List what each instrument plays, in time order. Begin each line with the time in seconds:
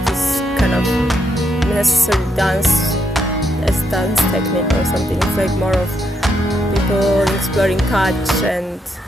Already playing: fingered electric bass B1, cello F#3, steel-string acoustic guitar F#3 B3 F#4 A#4
0.08 cello C#4, kick, clap
0.32 steel-string acoustic guitar F#3 B3 F#4 A#4, tambourine
0.58 fingered electric bass B1, steel-string acoustic guitar B2 D#3 F#3 B3 F#4 A#4, cello B3, kick
0.84 steel-string acoustic guitar B2 D#3 F#3 B3 F#4 A#4, tambourine
1.00 fingered electric bass C#2
1.10 steel-string acoustic guitar B2 D#3 F#3 B3 F#4 A#4, cello A#3, kick, clap
1.36 fingered electric bass D#2, steel-string acoustic guitar F#3 B3 F#4 A#4, cello B3, tambourine
1.61 steel-string acoustic guitar F#3 B3 F#4 A#4, kick
1.87 steel-string acoustic guitar F#3 B3 F#4 A#4, tambourine
2.13 fingered electric bass B1, kick, clap
2.38 fingered electric bass D#2, steel-string acoustic guitar F#3 B3 F#4 A#4, tambourine
2.64 fingered electric bass G#1, steel-string acoustic guitar G#2 D#3 F#3 B3 D#4 G#4, kick
2.90 steel-string acoustic guitar F#3 B3 D#4 G#4, tambourine
3.16 steel-string acoustic guitar G#2 D#3 F#3 B3 D#4 G#4, kick, clap
3.41 fingered electric bass D#2, steel-string acoustic guitar F#3 B3 D#4 G#4, tambourine
3.67 fingered electric bass G#1, steel-string acoustic guitar F#3 B3 D#4 G#4, kick
3.92 steel-string acoustic guitar F#3 B3 D#4 G#4, tambourine
4.18 steel-string acoustic guitar G#2 D#3 F#3 B3 D#4 G#4, kick, clap
4.45 tambourine
4.70 fingered electric bass E1, steel-string acoustic guitar E3 G#3 B3 D#4 G#4, kick
4.96 steel-string acoustic guitar B3 D#4 G#4, tambourine
5.10 fingered electric bass F#1
5.22 steel-string acoustic guitar E3 G#3 B3 D#4 G#4, kick, clap
5.47 fingered electric bass G#1, steel-string acoustic guitar B3 D#4 G#4, tambourine
5.73 steel-string acoustic guitar G#3 B3 D#4 G#4, kick
5.99 steel-string acoustic guitar B3 D#4 G#4, tambourine
6.24 fingered electric bass E1, steel-string acoustic guitar E3 G#3 B3 D#4 G#4, kick, clap
6.50 fingered electric bass F#1, tambourine
6.75 fingered electric bass B1, steel-string acoustic guitar B2 D#3 F#3 B3 D#4 A#4, kick
7.01 steel-string acoustic guitar F#3 B3 D#4 A#4, tambourine
7.27 steel-string acoustic guitar B2 D#3 F#3 B3 D#4 A#4, kick, clap
7.52 fingered electric bass F#1, steel-string acoustic guitar F#3 B3 D#4 A#4, tambourine
7.78 fingered electric bass B1, steel-string acoustic guitar F#3 B3 D#4 A#4, kick
8.04 steel-string acoustic guitar F#3 B3 D#4 A#4, tambourine
8.30 steel-string acoustic guitar B2 D#3 F#3 B3 D#4 A#4, kick, clap